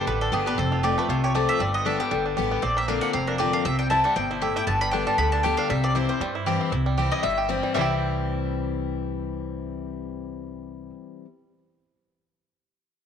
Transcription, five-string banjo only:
Already playing: G3 D4
0.07 B3
0.22 D4
0.33 G4
0.47 D4
0.58 C4
0.72 F4
0.84 G4
0.98 A3
1.09 F4
1.24 G4
1.35 A3
1.49 F4
1.60 G3
1.75 B3
1.86 D4
2.00 B3
2.11 G3
2.26 D4
2.37 G4
2.51 B3
2.63 C4
2.77 A#3
2.88 D4
3.03 A#3
3.14 C4
3.28 D4
3.40 G4
3.54 D4
3.65 C4
3.79 G3
3.91 E4
4.05 G3
4.16 C4
4.31 E4
4.42 G4
4.56 E4
4.67 B3
4.82 G3
4.93 D4
5.07 G3
5.19 B3
5.33 D4
5.44 G4
5.58 D4
5.70 G3
5.84 C4
5.95 E4
6.09 C4
6.21 G3
6.35 E4
6.47 G4
6.61 C4
6.72 E4
6.86 G3
6.98 G4
7.12 E4
7.23 G3
7.38 G4
7.49 E4
7.63 G3
7.75 G3 C4 E4
7.81 G4

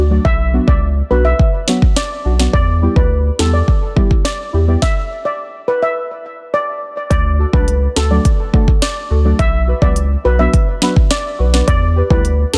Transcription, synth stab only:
0.10 F#3 A3 D4 F#4
0.53 F#3 B3 D4 F#4
1.10 F#3 B3 D4 F#4
1.67 F#3 B3 D4 F#4
2.24 D4 F#4
2.39 F#3 B3 D4 F#4
2.82 G3 B3 E4 G4
3.39 G3 B3 E4 G4
3.96 G3 B3 E4 G4
4.53 E4 G4
4.67 G3 B3 E4 G4
7.39 F#4 A4
7.53 F#3 A3 D4 F#4 A4
7.96 F#4 A4
8.10 F#3 A3 D4 F#4 A4
8.53 F#3 A3 D4 F#4 A4
9.10 F#4 A4
9.24 F#3 A3 D4 F#4 A4
9.67 F#4 B4
9.81 F#3 B3 D4 F#4 B4
10.24 F#4 B4
10.39 F#3 B3 D4 F#4 B4
10.81 F#3 B3 D4 F#4 B4
11.39 F#4 B4
11.53 F#3 B3 D4 F#4 B4
11.96 G4 B4
12.10 G3 B3 E4 G4 B4
12.53 G4 B4

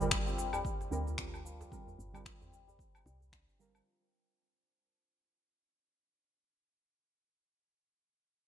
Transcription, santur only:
Already playing: F3 C4 D4
0.00 G3
0.26 C4
0.53 G3
0.91 G3
1.18 D4
1.45 F3
1.71 G3
2.14 G3
2.41 C4
2.67 G3
3.05 G3
3.33 D4
3.59 F3

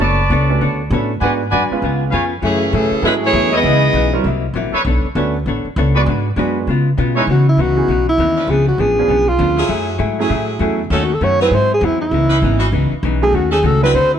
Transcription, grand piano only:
0.50 A3 C#4 D4 F#4 B4
0.92 A3 C#4 D4 F#4 B4
1.23 G#3 B3 D4 F#4 B4
1.71 G#3 B3 C#4 F4 B4
3.04 F#3 C#4 E4 G#4 A4
3.65 E3 B3 C#4 D#4 G#4
4.13 G3 C4 E4 F#4 A#4
5.16 A3 C#4 D4 F#4 B4
5.96 G#3 B3 D4 F#4 D5
6.38 G#3 B3 D4 F#4 B4
7.16 G#3 C#4 D#4 E4 C#5
7.77 E3 B3 C#4 D#4 G#4
8.99 F3 B3 C#4 D4 G#4
10.19 F#3 A3 C#4 E4 G#4
10.61 F#3 A3 C#4 E4 A4
11.42 F#3 C4 D#4 E4 G#4
13.22 F#3 A3 C#4 D#4 A4
13.82 F#3 C4 D4 E4 B4

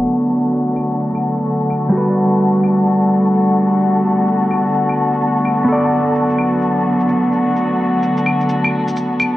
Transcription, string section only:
Already playing: D3 F#3 A3 B3 F#4
1.93 G3 B3
5.69 F#3

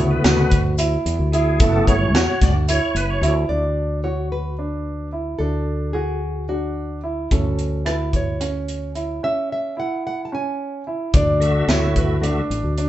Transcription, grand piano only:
Already playing: E4
0.24 F#4
0.78 E4
1.34 E4
1.61 E4
2.15 F#4
2.68 E4
3.23 E4
3.50 D4
4.04 F#4
4.59 D4
5.13 E4
5.40 D4
5.95 F#4
6.49 D4
7.04 E4
7.32 C#4
7.85 E4
8.41 C#4
8.95 E4
9.23 C#4
9.77 E4
10.32 C#4
10.87 E4
11.14 D4
11.68 E4
12.23 D4
12.78 D4

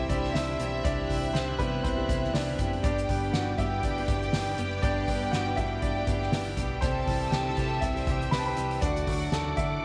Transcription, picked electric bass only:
0.10 C2
0.35 C2
0.59 B1
0.85 C2
1.10 C2
1.34 C2
1.59 C3
1.85 C2
2.09 C2
2.34 C2
2.59 F#1
2.84 G1
3.09 G1
3.34 G1
3.59 G2
3.83 G1
4.08 G1
4.33 G1
4.58 F#1
4.83 G1
5.08 G1
5.33 G1
5.57 G2
5.82 G1
6.07 G1
6.32 G1
6.57 B1
6.82 C2
7.07 C2
7.32 C2
7.57 C3
7.82 C2
8.07 C2
8.32 C2
8.57 C2
8.82 D2
9.07 D2
9.32 D2
9.57 D3

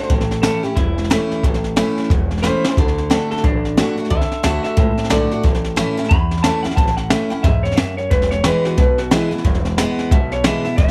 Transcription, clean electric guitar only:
0.42 A4
0.63 G4
0.76 E4
2.43 C5
3.10 A4
3.31 A4
3.44 D4
4.11 E5
4.44 E5
4.64 E5
5.11 D5
6.09 B5
6.43 A5
6.63 F#5
6.76 A5
6.97 F#5
7.10 E5
7.30 F#5
7.43 E5
7.63 C#5
7.76 E5
7.97 C#5
8.10 B4
8.31 C#5
8.45 B4
8.65 F#4
8.78 B4
8.99 F#4
9.11 E4
9.78 F#5
10.11 E5
10.32 C#5
10.45 E5
10.65 E5
10.77 E5

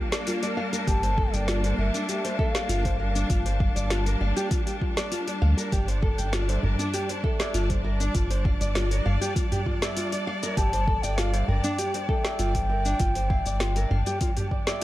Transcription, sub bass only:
0.87 G1
1.33 G1
1.78 G1
2.69 G1
3.30 G1
3.76 G1
4.21 G1
5.42 D2
5.72 G1
6.18 G1
6.63 G1
7.54 G1
8.15 G1
8.61 G1
9.06 G1
10.57 G1
11.03 G1
11.48 G1
12.39 G1
13.00 G1
13.46 G1
13.91 G1

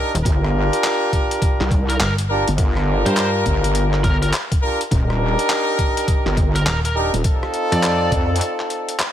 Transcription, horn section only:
Already playing: D4 D#4 G4 A#4
0.25 D4 F4 G4 A#4
2.29 D4 F4 G4 A#4
2.58 D4 F4 G4 A#4
4.63 D4 F4 G4 A#4
4.92 D4 D#4 G4 A#4
6.95 D4 D#4 G4 A#4
7.24 C4 D#4 F4 A4

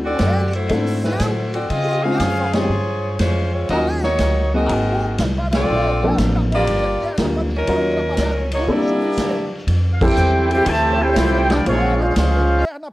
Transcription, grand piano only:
0.70 A3 C4 D4 E4 A4
2.05 G#3 C4 C#4 D#4 F4
2.54 G#3 C4 C#4 D#4 G4
3.70 F#3 A#3 C#4 D#4 F4
4.54 F#3 A#3 C4 D#4 G#4
6.03 F3 A#3 C4 D4 A4
7.19 G3 A#3 D4 F4 A#4
7.68 F#3 C#4 D#4 F4 A#4
8.68 C3 G3 A#3 D4 E4 A4
10.02 G3 C4 E4 G4 A4
11.17 G3 C4 E4 F4 G4
11.66 A#3 C#4 F4 G#4 C5

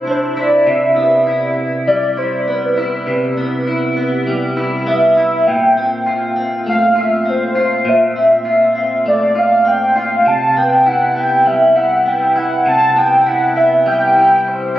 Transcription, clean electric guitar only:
Already playing: C3 E4
0.07 D4
0.37 E4
0.67 C3
0.96 B3
1.27 E4
1.88 G3
2.17 E4
2.48 B3
2.77 E4
3.07 C3
3.37 B3
3.67 E4
3.97 B3
4.27 G3
4.57 E4
4.87 B3
5.17 E4
5.48 A#2
5.77 C4
6.06 F4
6.36 C4
6.66 A3
6.96 F4
7.25 C4
7.55 F4
7.85 A#2
8.16 C4
8.45 F4
8.75 C4
9.06 A3
9.35 F4
9.65 C4
9.96 F4
10.26 C3
10.56 B3
10.86 E4
11.16 B3
11.46 G3
11.76 E4
12.06 B3
12.36 E4
12.66 C3
12.96 B3
13.26 E4
13.56 B3
13.86 G3
14.16 E4

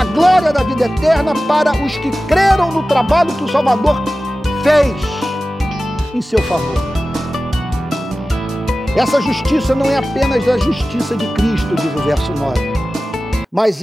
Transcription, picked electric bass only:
0.00 D2
0.58 A1
0.97 A1
1.16 A2
1.74 A1
2.32 A1
2.51 C2
3.09 G2
3.86 C2
4.45 G1
4.83 G1
5.02 G2
5.60 G1
6.37 E1
6.56 E1
6.76 E1
6.96 E1
7.53 B1
7.72 E2
8.12 B1
8.30 A1
8.69 A2
8.87 A1
9.26 A1
9.45 A2
9.65 A1
10.23 G1
10.42 G1
10.61 G1
10.80 G1
11.39 D2
11.58 G2
11.97 G#1
12.17 A1
12.56 A2
12.75 A1
13.14 A1
13.33 A2

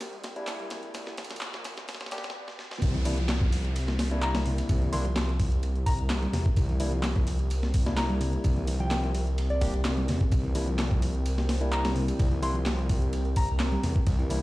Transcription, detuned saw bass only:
Already playing: C2
0.94 C2
2.82 C2
4.69 C2
6.33 E2
6.57 C2
8.44 C2
10.08 E2
10.32 C2
12.19 C2
13.83 E2
14.07 C2

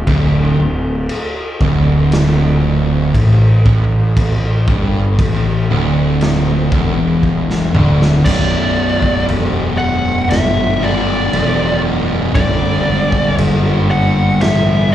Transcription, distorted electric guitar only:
0.08 D2
0.60 D2
1.62 D2
3.15 A2
3.66 A2
4.69 G2
5.19 A2
5.70 D2
6.73 E2
7.75 D2
8.25 B1 F#2 B2
10.81 B1 F#2 B2
11.32 B1 F#2 B2
12.35 G2 D3 G3

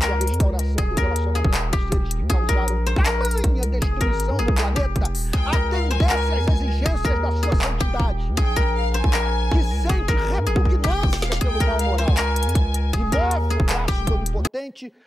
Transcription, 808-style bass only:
Already playing: C#2
0.31 F2
0.40 C#2
0.78 D#1
0.97 D#2
1.44 D#1
1.73 D#1
1.92 D#1
2.20 D#2
2.30 A#1
2.49 A#1
2.96 A#1
3.44 A#1
3.63 C#2
3.72 A#1
3.82 F1
4.01 G#1
4.29 G#2
4.39 G#1
4.48 C2
4.77 F1
4.96 F1
5.15 D#1
5.34 C#2
5.53 C#2
6.00 C#2
6.38 F2
6.48 C#2
6.86 D#1
7.05 D#2
7.52 D#1
7.81 D#1
8.00 D#1
8.28 D#2
8.38 A#1
8.57 A#1
9.04 A#1
9.52 A#1
9.71 C#2
9.80 A#1
9.89 F1
10.08 G#1
10.37 G#2
10.46 G#1
10.56 C2
10.84 F1
11.03 F1
11.22 D#1
11.41 C#2
11.60 C#2
12.08 C#2
12.46 F2
12.55 C#2
12.93 D#1
13.12 D#2
13.60 D#1
13.88 D#1
14.07 D#1
14.36 D#2

